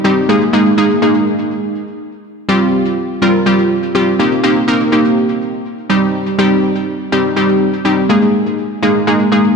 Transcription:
synth pluck
0.04 G3 C4 D#4 G4
0.29 G#3 A#3 D#4 G#4
0.53 G#3 A#3 D#4 G#4
0.77 G#3 A#3 D#4 G#4
1.02 G#3 A#3 D#4 G#4
2.49 G3 C4 F4 G4
3.22 G3 C4 F4 A#4
3.46 G3 C4 F4 G4
3.95 G3 C4 F4 G4
4.19 A#3 C4 D#4 G4
4.43 A#3 C4 D#4 G4
4.68 A#3 C4 D#4 A#4
4.92 A#3 C4 D#4 G4
5.90 G3 C4 D#4 G4
6.38 G3 C4 D#4 G4
7.12 G3 C4 D#4 G4
7.36 G3 C4 D#4 G4
7.85 G3 C4 D#4 G4
8.09 G#3 A#3 D#4 G#4
8.83 G#3 A#3 D#4 G#4
9.07 G#3 A#3 D#4 G#4
9.32 G#3 A#3 D#4 G#4

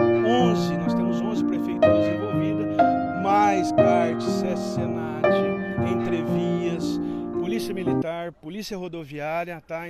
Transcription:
felt piano
Already playing: A#2 F4 D5
0.40 F3
0.86 A#3
1.36 D4
1.82 G#2 C5 D#5
2.33 D#3
2.79 C4 F5
3.29 D#4
3.78 A#2 G4 D#5
4.27 G3
4.76 A#2
5.24 G4 D5
5.28 G3
5.78 A#2
6.28 F3
6.81 D4
7.33 F4
7.86 C3 D#4 G4

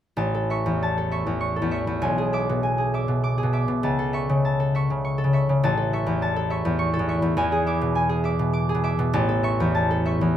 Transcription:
harp
0.17 A1 A5
0.34 A4
0.50 E5 C#6
0.66 E2
0.83 A5
0.98 A4
1.11 E5 C#6
1.26 E2
1.41 C#6
1.56 A4
1.62 E2
1.71 E5 C#6
1.87 E2
2.02 B1 G#5
2.18 G#4
2.33 E5 D6
2.49 B2
2.63 G#5
2.78 G#4
2.94 E5 D6
3.08 B2
3.24 D6
3.38 G#4
3.43 B2
3.53 E5 D6
3.68 B2
3.83 C#2 A5
3.99 A4
4.13 E5 C#6
4.29 C#3
4.45 A5
4.60 A4
4.75 E5 C#6
4.90 C#3
5.05 C#6
5.18 A4
5.24 C#3
5.33 E5 C#6
5.49 C#3
5.63 A1 A5
5.77 A4
5.93 E5 C#6
6.07 E2
6.22 A5
6.36 A4
6.50 E5 C#6
6.65 E2
6.79 C#6
6.94 A4
6.99 E2
7.08 E5 C#6
7.22 E2
7.37 E2 G#5
7.52 G#4
7.66 E5 D6
7.81 B2
7.95 G#5
8.09 G#4
8.24 E5 D6
8.39 B2
8.53 D6
8.69 G#4
8.74 B2
8.84 E5 D6
8.99 B2
9.13 A1 A5
9.29 A4
9.43 E5 C#6
9.60 E2
9.75 A5
9.91 A4
10.05 E5 C#6
10.21 E2

